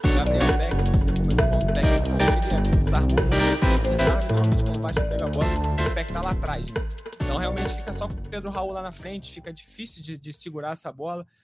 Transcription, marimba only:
0, 0, Header, 1, 2, 480
1, 0, Start_track
1, 0, Tempo, 447761
1, 44, Time_signature, 4, 2, 24, 8
1, 11491, End_track
2, 0, Start_track
2, 0, Title_t, "Marimba"
2, 0, Program_c, 0, 12
2, 282, Note_on_c, 0, 74, 92
2, 406, Note_off_c, 0, 74, 0
2, 437, Note_on_c, 0, 78, 86
2, 492, Note_off_c, 0, 78, 0
2, 523, Note_on_c, 0, 78, 79
2, 622, Note_off_c, 0, 78, 0
2, 1485, Note_on_c, 0, 76, 91
2, 1583, Note_off_c, 0, 76, 0
2, 1639, Note_on_c, 0, 76, 81
2, 1693, Note_off_c, 0, 76, 0
2, 1966, Note_on_c, 0, 75, 92
2, 2184, Note_off_c, 0, 75, 0
2, 2359, Note_on_c, 0, 79, 91
2, 2413, Note_off_c, 0, 79, 0
2, 4122, Note_on_c, 0, 72, 94
2, 4246, Note_off_c, 0, 72, 0
2, 4278, Note_on_c, 0, 76, 91
2, 4333, Note_off_c, 0, 76, 0
2, 5325, Note_on_c, 0, 74, 89
2, 5423, Note_off_c, 0, 74, 0
2, 5480, Note_on_c, 0, 74, 77
2, 5534, Note_off_c, 0, 74, 0
2, 5806, Note_on_c, 0, 81, 94
2, 5903, Note_off_c, 0, 81, 0
2, 5961, Note_on_c, 0, 81, 84
2, 6014, Note_off_c, 0, 81, 0
2, 6047, Note_on_c, 0, 81, 95
2, 6169, Note_off_c, 0, 81, 0
2, 6200, Note_on_c, 0, 84, 92
2, 6525, Note_off_c, 0, 84, 0
2, 7964, Note_on_c, 0, 74, 98
2, 8087, Note_off_c, 0, 74, 0
2, 8117, Note_on_c, 0, 78, 92
2, 8172, Note_off_c, 0, 78, 0
2, 9163, Note_on_c, 0, 76, 92
2, 9262, Note_off_c, 0, 76, 0
2, 9320, Note_on_c, 0, 76, 82
2, 9374, Note_off_c, 0, 76, 0
2, 9644, Note_on_c, 0, 75, 94
2, 9863, Note_off_c, 0, 75, 0
2, 10036, Note_on_c, 0, 79, 92
2, 10092, Note_off_c, 0, 79, 0
2, 11491, End_track
0, 0, End_of_file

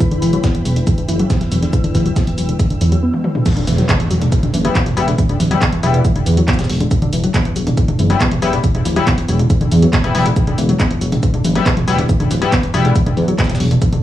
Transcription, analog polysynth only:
0, 0, Header, 1, 2, 480
1, 0, Start_track
1, 0, Key_signature, 1, "minor"
1, 0, Tempo, 431655
1, 6, Time_signature, 4, 2, 24, 8
1, 15598, End_track
2, 0, Start_track
2, 0, Title_t, "Analog polysynth"
2, 0, Program_c, 0, 90
2, 5167, Note_on_c, 0, 55, 82
2, 5167, Note_on_c, 0, 59, 78
2, 5167, Note_on_c, 0, 64, 94
2, 5277, Note_off_c, 0, 55, 0
2, 5277, Note_off_c, 0, 59, 0
2, 5277, Note_off_c, 0, 64, 0
2, 5525, Note_on_c, 0, 55, 99
2, 5525, Note_on_c, 0, 59, 89
2, 5526, Note_on_c, 0, 64, 106
2, 5638, Note_off_c, 0, 55, 0
2, 5638, Note_off_c, 0, 59, 0
2, 5638, Note_off_c, 0, 64, 0
2, 6127, Note_on_c, 0, 55, 97
2, 6127, Note_on_c, 0, 59, 88
2, 6127, Note_on_c, 0, 64, 105
2, 6237, Note_off_c, 0, 55, 0
2, 6237, Note_off_c, 0, 59, 0
2, 6237, Note_off_c, 0, 64, 0
2, 6486, Note_on_c, 0, 55, 96
2, 6486, Note_on_c, 0, 59, 89
2, 6486, Note_on_c, 0, 64, 105
2, 6664, Note_off_c, 0, 55, 0
2, 6664, Note_off_c, 0, 59, 0
2, 6664, Note_off_c, 0, 64, 0
2, 9007, Note_on_c, 0, 55, 82
2, 9007, Note_on_c, 0, 59, 76
2, 9007, Note_on_c, 0, 64, 91
2, 9117, Note_off_c, 0, 55, 0
2, 9117, Note_off_c, 0, 59, 0
2, 9117, Note_off_c, 0, 64, 0
2, 9366, Note_on_c, 0, 55, 102
2, 9366, Note_on_c, 0, 59, 93
2, 9366, Note_on_c, 0, 64, 111
2, 9478, Note_off_c, 0, 55, 0
2, 9478, Note_off_c, 0, 59, 0
2, 9478, Note_off_c, 0, 64, 0
2, 9967, Note_on_c, 0, 55, 93
2, 9967, Note_on_c, 0, 59, 90
2, 9967, Note_on_c, 0, 64, 107
2, 10077, Note_off_c, 0, 55, 0
2, 10077, Note_off_c, 0, 59, 0
2, 10077, Note_off_c, 0, 64, 0
2, 11167, Note_on_c, 0, 55, 80
2, 11167, Note_on_c, 0, 59, 71
2, 11167, Note_on_c, 0, 64, 88
2, 11268, Note_off_c, 0, 55, 0
2, 11268, Note_off_c, 0, 59, 0
2, 11268, Note_off_c, 0, 64, 0
2, 11285, Note_on_c, 0, 55, 101
2, 11285, Note_on_c, 0, 59, 94
2, 11285, Note_on_c, 0, 64, 113
2, 11398, Note_off_c, 0, 55, 0
2, 11398, Note_off_c, 0, 59, 0
2, 11398, Note_off_c, 0, 64, 0
2, 12847, Note_on_c, 0, 55, 86
2, 12847, Note_on_c, 0, 59, 77
2, 12847, Note_on_c, 0, 64, 92
2, 12957, Note_off_c, 0, 55, 0
2, 12957, Note_off_c, 0, 59, 0
2, 12957, Note_off_c, 0, 64, 0
2, 13205, Note_on_c, 0, 55, 96
2, 13205, Note_on_c, 0, 59, 89
2, 13205, Note_on_c, 0, 64, 108
2, 13318, Note_off_c, 0, 55, 0
2, 13318, Note_off_c, 0, 59, 0
2, 13318, Note_off_c, 0, 64, 0
2, 13806, Note_on_c, 0, 55, 99
2, 13807, Note_on_c, 0, 59, 88
2, 13807, Note_on_c, 0, 64, 107
2, 13917, Note_off_c, 0, 55, 0
2, 13917, Note_off_c, 0, 59, 0
2, 13917, Note_off_c, 0, 64, 0
2, 14165, Note_on_c, 0, 55, 94
2, 14165, Note_on_c, 0, 59, 87
2, 14165, Note_on_c, 0, 64, 106
2, 14344, Note_off_c, 0, 55, 0
2, 14344, Note_off_c, 0, 59, 0
2, 14344, Note_off_c, 0, 64, 0
2, 15598, End_track
0, 0, End_of_file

